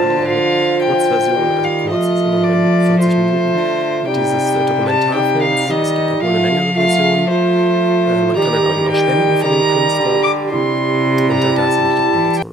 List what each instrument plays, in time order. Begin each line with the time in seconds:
Already playing: cello D3, bassoon F3, recorder F4, violin A5
0.27 bassoon F3, recorder F4, violin F5
0.82 violin G5
1.36 cello D#3, bassoon G3
1.64 violin F5
1.89 cello F3, bassoon A3, recorder F4, violin D#5
2.43 violin D5
2.99 bassoon A3, recorder F4, violin C5
3.53 cello D3
4.06 cello C3, bassoon G3, recorder D#4, violin G5
4.88 violin A5
5.14 bassoon G3, recorder D#4, violin G5
5.42 violin F5
5.68 cello D#3, bassoon G3, recorder D#4, violin D#5
6.22 cello F3, bassoon A3, recorder F4, violin F5
6.75 bassoon A3, recorder F4, violin F5
7.29 bassoon A3, recorder F4, violin C5
8.37 cello D#3, bassoon G3, recorder G4, violin A#5
8.90 bassoon G3, recorder G4, violin G5
9.44 bassoon G3, recorder G4, violin A#5
9.99 cello D3
10.23 violin D6
10.51 cello C3, bassoon G3, recorder E4, violin C6
11.31 violin A#5
11.59 violin A5
12.14 cello E3
12.39 violin G5